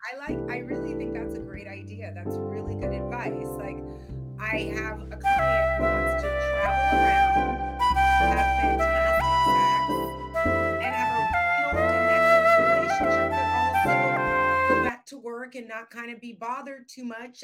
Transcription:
0.27 upright bass C2, grand piano E3 A3 D4 G4 B4
0.70 grand piano E3 A3 D4 G4 B4
1.26 upright bass D2
1.40 upright bass B1
1.54 upright bass G2
2.25 grand piano D3 G3 C4 F4 A4
2.67 upright bass G2
2.81 upright bass C2, grand piano G3 C4 F4 B4 D5
3.25 grand piano D3 G3 C4 F4 A4
4.09 upright bass C2
4.52 grand piano E3 A3 D4 G4 B4
5.24 flute G5
5.36 upright bass C2, flute E5
5.79 grand piano D3 G3 C4 F4 B4, flute E5
6.22 flute D5
6.63 upright bass C2, flute G5
6.91 grand piano E3 A3 D4 G4 C5
7.35 grand piano D3 G3 C4 F4 B4
7.80 flute B5
7.90 upright bass C2
7.95 flute G5
8.20 grand piano F3 B3 E4 A4 D5
8.37 flute G5
8.62 grand piano E3 A3 D4 G4 B4
8.79 flute E5
9.17 upright bass C2, flute B5
9.46 grand piano D3 G3 C4 F4 B4
9.88 grand piano E3 A3 D4 G4 C5
10.34 flute E5
10.44 upright bass F2, grand piano E3 A3 D4 G4 C5
10.84 flute G5
10.90 flute A5
11.30 upright bass E2, flute F5
11.72 upright bass F2, grand piano F3 B3 E4 A4 D5, flute E5
12.58 grand piano D3 G3 C4 F4 B4
12.90 flute G5
12.99 upright bass F2, grand piano E3 A3 D4 G4 C5
13.04 flute E5
13.31 flute A5
13.73 flute G5
13.84 upright bass C3, grand piano D3 G3 C4 F4 C5, flute F5
14.17 flute C5
14.27 upright bass F2
14.69 grand piano E3 A3 D4 G4 C5

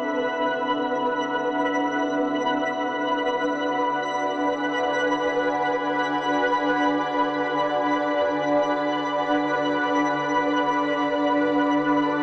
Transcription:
Already playing: harmonium D3, ambient pad C4 D4 A4 E5 F#5, synth texture B4 B5
2.14 ambient pad B5
2.48 ambient pad D5
3.52 ambient pad G#5
10.82 ambient pad A5

